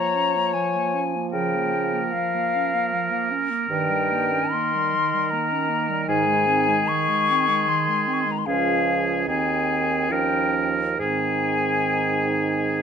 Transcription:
0.00 3.43 F3 soft
0.00 0.17 A#3 soft
0.00 1.03 C#5 soft
0.00 0.55 A#5 soft
0.15 0.38 C#4 soft
0.36 0.56 A#3 soft
0.54 0.77 F3 soft
0.54 1.31 G#5 soft
0.75 0.96 A#3 soft
0.95 1.18 C#4 soft
1.16 1.34 A#3 soft
1.31 2.00 C#3 soft
1.31 1.56 F3 soft
1.31 6.05 A#4 soft
1.31 2.13 G5 soft
1.54 1.76 A#3 soft
1.75 1.95 C#4 soft
1.93 2.15 A#3 soft
2.12 2.36 F3 soft
2.12 3.30 F5 soft
2.35 2.57 A#3 soft
2.56 2.76 C#4 soft
2.75 2.95 A#3 soft
2.93 3.12 F3 soft
3.11 3.33 A#3 soft
3.32 3.52 C#4 soft
3.51 3.68 A#3 soft
3.69 4.40 G2 soft
3.69 3.91 D#3 soft
3.69 8.44 D#3 soft
3.69 4.53 G5 soft
3.90 4.13 G3 soft
4.11 4.34 A#3 soft
4.32 4.55 C#4 soft
4.51 4.76 A#3 soft
4.51 5.32 C6 soft
4.75 4.96 G3 soft
4.95 5.16 D#3 soft
5.14 5.34 G3 soft
5.31 5.53 A#3 soft
5.31 6.06 A#5 soft
5.52 5.71 C#4 soft
5.70 5.91 A#3 soft
5.89 6.06 G3 soft
6.07 6.77 G#2 soft
6.07 6.28 D#3 soft
6.07 8.30 G#4 soft
6.07 6.89 G#5 medium
6.27 6.48 G#3 soft
6.47 6.70 C4 soft
6.68 6.91 G#3 soft
6.88 7.10 D#3 soft
6.88 7.70 C#6 medium
7.09 7.32 G#3 soft
7.30 7.50 C4 soft
7.48 7.69 G#3 soft
7.67 7.90 D#3 soft
7.67 8.15 C6 soft
7.89 8.09 G#3 soft
8.07 8.27 C4 soft
8.13 8.23 C#6 soft
8.21 8.33 C6 soft
8.26 8.46 G#3 soft
8.32 8.40 A#5 soft
8.38 8.48 C6 soft
8.46 9.24 C#2 soft
8.46 9.29 F3 soft
8.46 9.30 C#4 soft
8.46 9.24 G#4 soft
8.46 9.27 F5 medium
9.27 10.09 D#2 soft
9.27 10.12 D#3 soft
9.27 10.13 C4 soft
9.27 10.14 G#4 soft
9.27 10.11 G#5 soft
10.10 11.01 D#2 soft
10.10 10.98 F3 soft
10.10 10.81 C#4 soft
10.10 10.99 A#4 soft
10.10 10.68 G5 soft
10.98 12.82 G#2 soft
10.98 12.82 D#3 soft
10.98 12.82 C4 soft
10.98 12.82 G#4 soft
10.98 12.74 G#5 soft

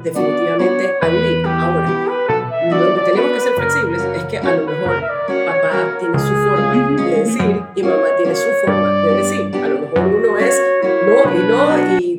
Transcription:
0.15 0.36 B3 medium
0.15 0.36 D4 medium
0.15 0.37 F#4 medium
0.15 0.60 D5 medium
0.59 0.79 B3 medium
0.59 0.80 D4 medium
0.59 0.80 F#4 medium
0.59 1.01 C#5 medium
1.01 1.85 E2 loud
1.01 1.47 B4 loud
1.44 1.64 B3 soft
1.44 1.65 E4 medium
1.44 2.10 G4 medium
1.44 1.65 G4 medium
1.86 2.07 B3 medium
1.86 2.07 E4 medium
1.86 2.08 G4 medium
2.09 2.28 B4 medium
2.29 2.43 B1 loud
2.29 2.39 A4 loud
2.51 2.74 E5 medium
2.70 2.91 B3 medium
2.70 2.91 D4 medium
2.70 2.91 F#4 medium
2.70 2.94 D5 loud
2.97 3.14 D5 loud
3.13 3.33 B3 medium
3.13 3.34 D4 medium
3.13 3.34 F#4 medium
3.17 3.36 B4 loud
3.40 3.61 B4 medium
3.57 4.41 F#1 medium
3.57 3.80 A#4 loud
3.83 4.16 A#4 medium
3.98 4.19 A#3 soft
3.98 4.19 C#4 medium
3.98 4.20 F#4 medium
4.42 4.62 A#3 medium
4.42 4.63 C#4 soft
4.42 4.63 F#4 medium
4.42 4.55 C#5 loud
4.67 4.89 B4 medium
4.85 5.00 F#1 loud
4.85 5.01 A#4 loud
5.02 5.11 E5 medium
5.09 5.30 D5 medium
5.28 5.48 A#3 soft
5.28 5.49 C#4 medium
5.28 5.49 F#4 medium
5.28 5.51 C#5 medium
5.51 5.72 C#5 loud
5.70 5.91 A#3 medium
5.70 5.92 C#4 medium
5.70 5.92 F#4 medium
5.70 5.91 A#4 medium
5.92 6.16 A#4 medium
6.14 6.96 C#2 loud
6.14 7.21 G#4 loud
6.56 6.76 G#3 medium
6.56 6.76 C#4 medium
6.56 6.77 F4 medium
6.97 7.18 G#3 medium
6.97 7.18 C#4 medium
6.97 7.19 F4 medium
7.40 7.54 F#2 loud
7.83 8.03 A#3 medium
7.83 8.04 C#4 medium
7.83 8.04 F#4 medium
7.83 8.24 C#5 medium
8.25 8.45 A#3 medium
8.25 8.45 C#4 medium
8.25 8.46 F#4 medium
8.25 8.70 C#5 medium
8.67 9.51 G2 loud
8.67 9.55 D5 loud
9.09 9.30 B3 medium
9.09 9.31 D4 medium
9.09 9.31 G4 medium
9.53 9.74 B3 medium
9.53 9.74 D4 medium
9.53 9.75 G4 medium
9.96 10.11 F#2 loud
9.96 10.82 F#4 medium
10.39 10.60 A#3 medium
10.39 10.60 C#4 medium
10.39 10.61 F#4 medium
10.39 10.80 C#5 medium
10.81 11.02 A#3 medium
10.81 11.03 C#4 medium
10.81 11.27 E4 medium
10.81 11.03 F#4 medium
10.81 11.28 C#5 loud
11.24 11.99 B1 medium
11.24 11.99 D4 loud
11.24 11.68 B4 loud
11.67 11.87 B3 medium
11.67 11.88 D4 medium
11.67 11.88 F#4 medium
11.67 11.99 F#4 medium

